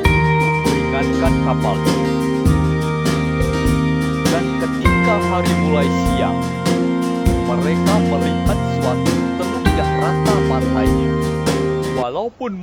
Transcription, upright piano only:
X:1
M:4/4
L:1/8
Q:"Swing" 1/4=100
K:Cdor
V:1 name="Upright piano"
E,2 B, C B,2 [B,CG]2 | E,2 B, C B,2 [B,CG]2 | F,2 B, C B,2 [B,CF]2 | F,2 B, C B,2 [B,CF]2 |
E,2 B, C B,2 [B,CG]2 |]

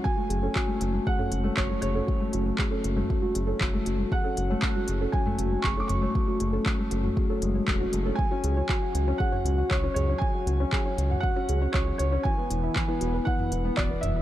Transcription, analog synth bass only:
X:1
M:4/4
L:1/8
Q:1/4=118
K:C#phr
V:1 name="Analog synth bass" clef=bass
z F,,, z F,,, z F,,, F,,, F,,, | z F,,, z F,,, z F,,, F,,, F,,, | z F,,, z F,,, z F,,, F,,, F,,, | z F,,, z F,,, z F,,, E,,, F,,, |
z C,, z C,, z C,, C,, C,, | z C,, z C,, z C,, C,, C,, | z E,,, z E,,, z E,,, E,,, E,,, |]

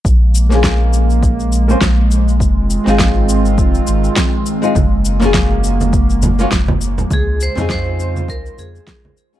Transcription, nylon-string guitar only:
X:1
M:4/4
L:1/16
Q:"Swing 16ths" 1/4=102
K:Bbm
V:1 name="Nylon-string guitar"
z3 [B,CDFA]8 [B,CDFc] z4 | z3 [A,CEFA]12 [A,CEFA] | z3 [B,DFGA]8 [B,DFGd] z4 | z3 [CDEFA]12 [CDEFA] |]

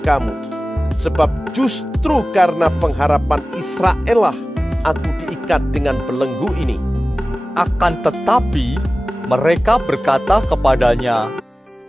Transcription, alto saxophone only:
X:1
M:4/4
L:1/16
Q:"Swing 16ths" 1/4=126
K:Gdor
V:1 name="Alto saxophone"
z E2 z E3 z8 z | z c3 c2 c2 z4 z c G2- | G z4 z E2 z2 E3 z3 | z c3 c2 G2 z8 |
z F2 z F3 z8 z | z c3 c2 c2 z4 z c G2 |]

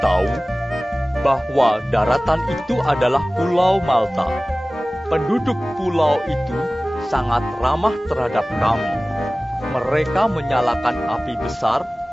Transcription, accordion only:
X:1
M:2/4
L:1/16
Q:1/4=135
K:none
V:1 name="Accordion"
z2 [G,_B,_E] z3 [G,B,E] z | z2 [G,_B,D] z3 [G,B,D] z | z2 [^F,A,D] z3 [F,A,D] z | z2 [G,C_E] z3 [G,CE] z |
z2 [G,C_E] z3 [G,C^F] z | z2 [G,_B,_E] z3 [G,B,E] z | z2 [_A,_C_E] z3 [A,CE] z | z2 [G,C_E] z3 [G,CE] z |
z2 [_A,C_E] z3 [A,CE] z | z2 [G,_B,_E] z3 [G,B,E] z | z2 [_A,_C_E] z3 [A,CD] z | z2 [G,C_E] z3 [G,CE] z |
z2 [G,_B,_E] z3 [G,B,E] z |]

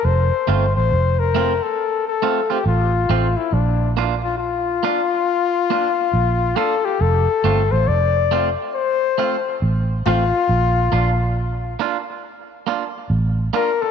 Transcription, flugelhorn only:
X:1
M:4/4
L:1/16
Q:"Swing 16ths" 1/4=69
K:F
V:1 name="Flugelhorn"
c3 c2 B2 A2 A2 G F3 E | D2 z F F8- F2 A G | A3 c d3 z c4 z2 F2- | F6 z8 B A |]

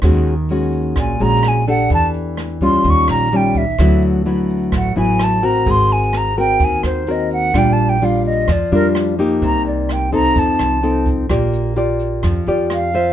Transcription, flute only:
X:1
M:4/4
L:1/8
Q:1/4=128
K:Eblyd
V:1 name="Flute"
z4 _a b a _g | a z2 c' _d' b g =e- | =e z3 ^f _a =a b | c' _a b g a c e _g |
(3g a g f e d B z2 | b d g b a3 z | z6 f2 |]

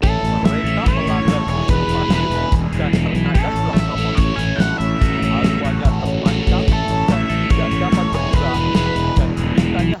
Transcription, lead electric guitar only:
X:1
M:4/4
L:1/8
Q:1/4=144
K:A
V:1 name="Lead electric guitar"
A2 e2 c3 c | B2 B2 z4 | A2 e2 c g f e- | e3 z4 z |
A2 e2 c3 c | B2 B2 z4 |]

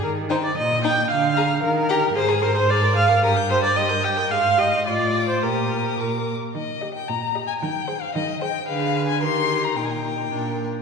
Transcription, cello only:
X:1
M:2/4
L:1/8
Q:1/4=112
K:Eb
V:1 name="Cello" clef=bass
E,2 B,,2 | D,2 E,2 | A,,4 | G,,4 |
A,,2 =A,,2 | B,,2 B,, z | E,2 B,,2 | E,2 E,2 |
D,2 E,2 | B,,2 B,, z |]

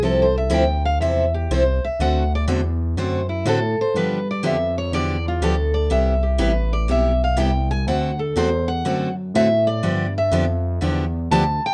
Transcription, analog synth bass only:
X:1
M:4/4
L:1/8
Q:"Swing" 1/4=122
K:Ddor
V:1 name="Analog synth bass" clef=bass
C,,2 D,,2 E,,2 C,, C,, | D,,2 E,,2 ^F,,2 A,, A,, | G,,2 F,,2 E,,2 D,,2 | C,,2 A,,,2 B,,,2 C,,2 |
D,,2 E,,2 ^F,,2 A,,2 | G,,2 F,,2 E,,2 D,, D,, |]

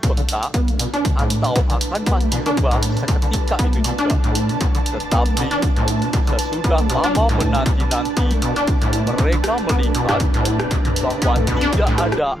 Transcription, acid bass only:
X:1
M:4/4
L:1/16
Q:"Swing 16ths" 1/4=118
K:Bm
V:1 name="Acid bass" clef=bass
B,, D, z2 B, A, B,, D B,, A,,2 B,, B,, D, z2 | B, A, B,, D B,, A,,2 B,, B,, D, z2 B, A, B,, D | B,, A,,2 B,, B,, D, z2 B, A, B,, D B,, A,,2 B,, | B,, D, z2 B, A, B,, D B,, A,,2 B,, B,, D, z2 |
B, A, B,, D B,, A,,2 B,, B,, D, z2 B, A, B,, D | B,, A,,2 B,, B,, D, z2 B, A, B,, D B,, A,,2 B,, |]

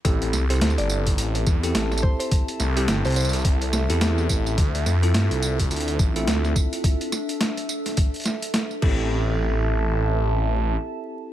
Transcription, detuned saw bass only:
X:1
M:4/4
L:1/16
Q:"Swing 16ths" 1/4=106
K:Am
V:1 name="Detuned saw bass" clef=bass
A,,, A,,, C,,2 D,, G,,,3 A,,,2 E,,2 A,,,2 z2 | z2 C,,2 G,,, C,,6 E,,3 A,,,2 | D,, D,, F,,2 G,, C,,3 D,,2 A,,,2 D,,2 z2 | z12 z2 A,,,2- |
A,,,12 z4 |]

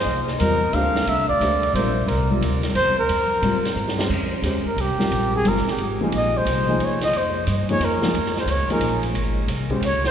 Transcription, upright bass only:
X:1
M:3/4
L:1/8
Q:"Swing" 1/4=178
K:Cphr
V:1 name="Upright bass" clef=bass
C,,2 =E,,2 =D,,2 | C,, z =D,,2 B,,,2 | C,,2 =D,,2 =E,,2 | F,,2 =A,,2 G,,2 |
[K:Fm] F,,2 E,, z C,, z | B,,,2 G,,, z A,,,2 | B,,,2 C,,2 E,,2 | F,,2 G,,2 F,,2 |
E,,2 D,, z B,,,2 | A,,,2 C,,2 D,,2 |]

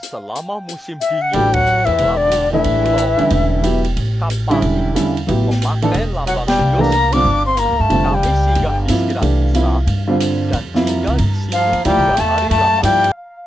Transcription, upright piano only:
X:1
M:4/4
L:1/8
Q:"Swing" 1/4=183
K:Aphr
V:1 name="Upright piano"
z8 | [E,A,D^F] z6 [E,A,DE]- | [E,A,DE]2 z [D,G,^CE]3 [^F,=B,EG] z | z3 [D,G,^CE]3 [D,G,CE] z |
[^F,=B,EG] z2 [E,A,DA] z4 | z [E,A,DG] z [D,G,CF] z4 | [D,G,CF] z4 z [C,F,B,E] z | [E,A,DG]2 [C,F,B,E] z2 [D,G,CF]3 |
z [C,F,B,E]3 z4 | [K:Dm] [F,B,EG] z4 z [F,B,EG] z |]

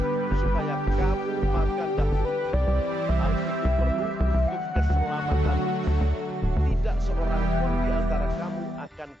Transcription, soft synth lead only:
X:1
M:4/4
L:1/8
Q:1/4=108
K:Em
V:1 name="Soft synth lead"
B2 G2 G3 A | B d2 e e4 | f6 z2 | e8 |]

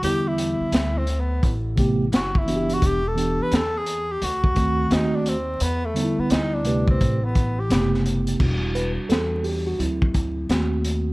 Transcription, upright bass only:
X:1
M:4/4
L:1/16
Q:"Swing 16ths" 1/4=86
K:Em
V:1 name="Upright bass" clef=bass
E,,3 z D,,4 A,,,4 F,,,4 | E,,,3 z E,,4 D,,4 ^D,,4 | E,,3 z D,,4 A,,,4 F,,,4 | E,,,3 z E,,4 D,,4 ^D,,4 |]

